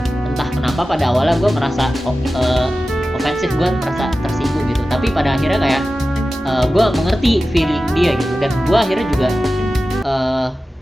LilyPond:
<<
  \new Staff \with { instrumentName = "Duduk" } { \time 4/4 \key e \dorian \tempo 4 = 96 b4. r2 r8 | fis'8 a'8 a'8 fis'8 e'8 d'4~ d'16 cis'16~ | cis'2.~ cis'8 r8 | e'8 g'8 g'8 e'8 d'8 fis'4~ fis'16 g'16 | }
  \new Staff \with { instrumentName = "Tine electric piano" } { \time 4/4 \key e \dorian <a cis' d' fis'>2 <b cis' e' g'>8 <b cis' e' g'>4. | <a b d' fis'>2 r8 <a b d' eis' fis'>4. | <a cis' e' fis'>2 r8 <a cis' e' fis'>4. | <g b d' e' fis''>2 r8 <g b d' fis'>4. | }
  \new Staff \with { instrumentName = "Clean electric guitar" } { \time 4/4 \key e \dorian b16 r8 b16 fis16 r8 a16 r16 a16 r16 b16 r8 cis'16 cis'16 | e'16 r8 d'16 b16 r8 a16 r16 fis16 r16 b16 r16 a16 r16 b16 | fis16 r8 cis'16 b16 r8 a16 r16 fis16 r16 b16 r8 cis'16 b16 | e'16 r8 d'16 b16 r8 a16 r16 g16 r16 b16 r16 a16 r16 b16 | }
  \new Staff \with { instrumentName = "Fingered electric bass" } { \clef bass \time 4/4 \key e \dorian b,,8. d,8 r16 fis,8 a,,16 a,16 r16 b,,16 r16 cis,16 e,,16 dis,,16 | e,,8 e,,8 r8 b,,8 r8 a,,8 fis,,8 eis,,8 | fis,,8 fis,,8 r8 cis,8 r8 a,,8 fis,,8 dis,,8 | e,,8 e,,8 r8 b,,8 r8 a,,8 g,,8 gis,,8 | }
  \new DrumStaff \with { instrumentName = "Drums" } \drummode { \time 4/4 <hh bd>8 hh16 hh16 <hh sn>8 hh16 hh16 sn16 sn8 sn16 sn8 sn16 sn16 | <cymc bd>8 hh16 hh16 sn16 hh16 hh16 hh16 hh16 hh16 <hh bd>16 hh16 sn16 hh16 <hh bd>16 hh16 | <hh bd>8 hh16 hh16 sn16 hh16 hh16 hh16 hh16 hh16 <hh bd>16 <hh sn>16 sn16 <hh bd>16 <hh bd>16 hh16 | <hh bd>8 hh16 hh16 sn8 hh16 hh16 hh16 hh16 <hh bd>16 <hh sn>16 sn8 <hh bd>16 <hh sn>16 | }
>>